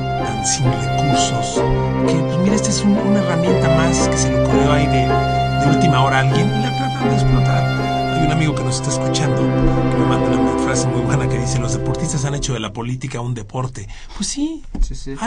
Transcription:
Already playing: C2 C3 F5
0.19 F3 C4 F4 G#4 G5
0.64 C2 C3 F3 C4 F4 G#4 F5
1.11 F3 C4 F4 G#4
1.55 C2 C3 G3 C4 E4 A#4
1.60 A#4
2.01 G3 C4 E4 A#4 C5
2.47 C2 C3 G3 C4 E4 A#4
2.95 G3 C4 E4 A#4 D5
3.46 C2 C3 G3 C4 E4 A#4 E5
3.96 G3 C4 E4 A#4 D5
4.49 C2 C3 G#3 C4 F4 G#4 F5
5.09 G#3 C4 F4 G#4
5.66 C2 C3 G#3 C4 F4 G#4
6.29 G#3 C4 F4 G#4 G5
7.00 C2 C3 G#3 C4 F4 G#4 F5
7.78 G#3 C4 F4 G#4
8.52 C2 C3 E3 C4 E4 G4 C5

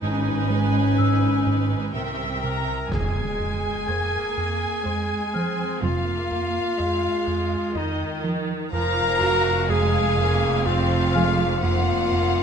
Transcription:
Already playing: G#1 G#2 D#4
0.01 G#2 C#4 B4 G#5
0.50 G#3
0.98 G#2 E6
1.47 G#2
1.94 C2 C3 C4 A#4 E5 G5
2.42 C3 A#4 A#5
2.90 F1 F2 G#3 G#4 G#5, impact
3.40 F2
3.87 F2 A#3 C5 G#6
4.38 F2
4.85 F2 G#3 C5
5.34 F3 C4 F6
5.82 F1 F2 A#3 F4 F5
6.31 F2
6.79 F2 G#3 D#5
7.27 F2
7.75 F2 D#3 D#4 D#5
8.24 F3
8.73 F1 F2 F3 A#4 F5 A#5
9.21 F2 F#4
9.69 F2 G#3 G#4 F5 G#5
10.18 F2 A#3
10.66 F2 C4 F4 F5
11.14 F3 G#3 G#5 F6
11.62 F2 A#3 F4 F5 F#5
12.12 F2

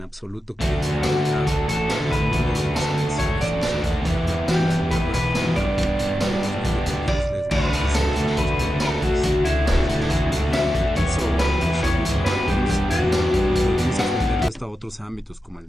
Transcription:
0.59 D2 A3 D4 F#4, kick, closed hi-hat
0.82 closed hi-hat
1.02 D3 A3 D4 F#4, snare, closed hi-hat, tambourine
1.25 closed hi-hat
1.36 D2
1.46 A3 D4 F#4 A4, kick, closed hi-hat
1.68 A1 D4 F#4 A4, closed hi-hat
1.90 A3 D4 F#4, snare, closed hi-hat, tambourine
2.00 D3
2.10 D4 F#4 B4, kick, closed hi-hat
2.32 D2 A3 D4 F#4, kick, closed hi-hat
2.55 closed hi-hat
2.75 D3 A3 D4 F#4 A4, snare, closed hi-hat, tambourine
2.97 closed hi-hat
3.08 D2
3.18 A3 D4 F#4 C#5, kick, closed hi-hat
3.41 A1 D4 F#4 D5, closed hi-hat
3.62 A3 D4 F#4, snare, closed hi-hat, tambourine
3.73 D#2
3.83 D4 F#4, kick, closed hi-hat
4.05 E2 E3 B3 E4 G4, kick, closed hi-hat
4.27 closed hi-hat
4.48 E3 B3 E4 G4, snare, closed hi-hat, tambourine
4.70 closed hi-hat
4.81 E2
4.91 E3 B3 E4 G4 B4, kick, closed hi-hat
5.12 B1 B3 E4 G4 B4, closed hi-hat
5.34 E3 B3 E4 G4, snare, closed hi-hat, tambourine
5.46 E3
5.56 G2 B3 D4 G4 D5, kick, closed hi-hat
5.77 B3 D4 G4, kick, closed hi-hat
5.99 closed hi-hat
6.20 G3 B3 D4 G4, snare, closed hi-hat, tambourine
6.43 closed hi-hat
6.54 G2
6.64 B3 D4 G4, kick, closed hi-hat
6.86 D2 D4 G4, closed hi-hat
7.08 D5, kick, crash
7.51 D2 A3 D4 F#4 B4, kick, crash
7.73 C#2 A3 D4 F#4, closed hi-hat
7.95 A3 D4 F#4 A4, snare, closed hi-hat, tambourine
8.16 D2 A3 D4 F#4, closed hi-hat
8.26 snare
8.37 A3 D4 F#4 B4, kick, closed hi-hat
8.59 C#2 A3 D4 F#4, closed hi-hat
8.70 D2
8.80 A3 D4 F#4 A4, snare, closed hi-hat, tambourine
9.02 A3 D4 F#4, kick, closed hi-hat
9.23 D2 A3 D4 F#4, kick, closed hi-hat
9.44 C#2 A3 D4 E4 F#4, closed hi-hat
9.66 A3 D4 F#4, snare, closed hi-hat, tambourine
9.88 D2 A3 D4 F#4, closed hi-hat
10.00 snare
10.09 A3 D4 F#4, kick, closed hi-hat
10.32 C#2 A3 D4 F#4, closed hi-hat
10.43 D2
10.52 A3 D4 F#4 E5, snare, closed hi-hat, tambourine
10.74 A3 D4 F#4, kick, closed hi-hat
10.96 E2 E3 B3 E4 G4 C#5, kick, closed hi-hat
11.17 C#2 E3 B3 E4 G4, closed hi-hat
11.39 E3 B3 E4 G4 B4, snare, closed hi-hat, tambourine
11.60 E2 E3 B3 E4 G4, closed hi-hat
11.72 snare
11.82 E3 B3 E4 G4 C#5, kick, closed hi-hat
12.04 C#2 E3 B3 E4 G4, closed hi-hat
12.16 F#2
12.25 E3 B3 E4 G4 B4, snare, closed hi-hat, tambourine
12.47 G2 B3 D4 G4, kick, closed hi-hat
12.66 B3 G4, kick, closed hi-hat
12.70 D4 G4
12.90 E2 B3 D4 F#4 G4, closed hi-hat
13.12 B3 D4 G4, snare, closed hi-hat, tambourine
13.34 G2 B3 D4 G4, kick, closed hi-hat
13.55 B3 D4 G4, kick, closed hi-hat
13.77 E2 B3 D4 G4, closed hi-hat
13.88 G2
13.98 B3 D4 G4 F#5, snare, closed hi-hat, tambourine
14.20 B3 D4 G4, kick, closed hi-hat
14.42 D2 F#3 A3 D4 F#4 E5, kick, closed hi-hat

